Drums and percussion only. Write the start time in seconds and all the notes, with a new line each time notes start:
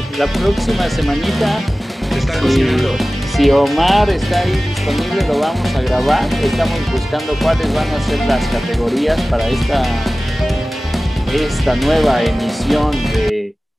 0.03 low conga
0.14 ride
0.34 snare, ride, high conga
0.47 kick
0.58 snare, ride
0.69 snare, ride, low conga
0.80 snare, ride
0.91 high conga, low conga
1.02 kick, ride
1.24 snare, ride
1.29 snare, ride
1.35 snare, ride
1.41 snare, ride
1.46 snare, ride
1.58 high conga
1.68 kick, ride
1.80 snare
1.90 snare, ride
2.02 snare
2.11 snare, ride, high conga
2.23 kick
2.34 ride
2.46 snare, low conga
2.56 kick, ride
2.68 snare, high conga
2.79 ride
3.00 snare, ride
3.12 ride
3.22 ride, low conga
3.34 kick, high conga
3.44 kick, ride
3.56 low conga
3.67 ride
3.88 snare, ride, high conga
4.00 kick
4.10 kick, ride
4.22 snare, low conga
4.33 ride
4.44 high conga, low conga
4.54 kick, ride
4.77 ride
4.88 snare
4.98 snare, ride
5.10 high conga
5.20 kick, ride
5.32 snare
5.42 snare, ride
5.54 snare
5.65 snare, ride, high conga
5.76 kick
5.87 kick, ride
5.99 snare, low conga
6.08 snare, ride
6.20 snare, high conga
6.31 snare, ride
6.43 snare, ride
6.53 snare, ride
6.65 snare, ride
6.75 ride, low conga
6.87 kick, high conga
6.97 kick, ride
7.10 low conga
7.20 ride
7.41 snare, ride, high conga
7.54 kick
7.63 snare, ride
7.70 snare, ride
7.75 snare, ride, low conga
7.80 snare, ride
7.97 high conga, low conga
8.08 snare, ride
8.29 snare, ride
8.41 snare, ride
8.52 snare, ride
8.63 high conga
8.74 kick, ride
8.86 snare
8.96 snare, ride
9.08 snare
9.18 snare, ride, high conga
9.30 kick
9.41 ride
9.51 snare, low conga
9.62 kick, ride
9.74 snare, high conga
9.84 ride
10.06 snare, ride
10.18 ride
10.28 ride, low conga
10.39 kick, high conga
10.49 kick, ride
10.61 low conga
10.72 ride
10.94 snare, ride, high conga
11.06 kick
11.16 kick, ride
11.27 snare, low conga
11.38 ride
11.50 high conga, low conga
11.60 kick, ride
11.82 ride
11.95 snare
12.04 snare, ride
12.16 high conga
12.26 kick, ride
12.38 snare
12.49 snare, ride
12.60 snare
12.70 snare, ride, high conga
12.83 kick
12.92 ride
13.04 snare, low conga
13.14 kick, ride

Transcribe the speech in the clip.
La próxima semanita. Se está si- cocinando. Si Omar está ahí disponible, lo vamos a grabar. Estamos buscando cuáles van a ser las categorías para esta, esta nueva emisión de